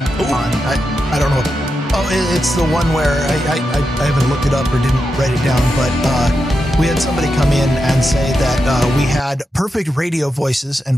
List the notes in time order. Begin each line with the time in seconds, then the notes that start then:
0.05 D2 D3 F#3 A3 D4 F#4 D5 E5 A5, kick, ride
0.29 A1 F#3 A3 D4, ride
0.51 D2 D3 F#3 A3 D4 D5, snare, ride
0.75 A2 D3 F#3 A3 D4, kick, ride
0.97 D2 D3 F#3 A3 D4 F#5, kick, ride
1.19 D2 F#3 A3 D4, kick, ride
1.42 D2 D3 F#3 A3 D4, snare, ride
1.64 D3 F#3 A3 D4, ride
1.87 B1 B2 F#3 B3 D4 B4 B5, kick, ride
2.12 F#1 F#3 B3 D4, ride
2.34 B1 B2 F#3 B3 D4, snare, ride
2.57 F#2 B2 F#3 B3 D4, kick, ride
2.80 B1 B2 F#3 B3 D4 F#5, kick, ride
3.03 B1 F#3 B3 D4, kick, ride
3.17 snare
3.26 B1 B2 F#3 B3 D4, snare, ride
3.49 B2 F#3 B3 D4 D5, ride
3.73 B1 B2 F#3 B3 D4 A5, kick, ride
3.95 F#1 F#3 B3 D4, ride
4.18 B1 B2 F#3 B3 D4, snare, ride
4.42 F#2 B2 F#3 B3 D4, kick, ride
4.65 B1 B2 F#3 B3 D4, kick, ride
4.87 B1 F#3 B3 D4, kick, ride
5.11 B1 B2 F#3 B3 D4, snare
5.34 D2 F#3 B3 D4, snare
5.47 snare
5.57 E1 E2 B2 E3 D4 G4 D5 E5 B5, kick, crash
5.79 E1
6.02 E1 E2 B2 E3, snare, open hi-hat
6.27 kick
6.49 D2 E2 B2 E3 G4, kick, open hi-hat
6.72 B2 E3, kick
6.94 B1 E2 B2 E3, snare, open hi-hat
7.16 B1 F#4
7.40 E1 E2 B2 E3 E4 F#5, kick, open hi-hat
7.87 E1 E2 B2 E3, snare, open hi-hat
8.11 E1, kick
8.33 E1 E2 B2 E3 D4, kick, open hi-hat
8.56 E1 B2 E3, kick
8.71 snare
8.80 G#1 E2 B2 E3, snare, open hi-hat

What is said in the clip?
Ooh. on I I don't know oh it's the one where I, I I I haven't looked it up or didn't write it down but uh we had somebody come in and say that uh we had perfect radio voices and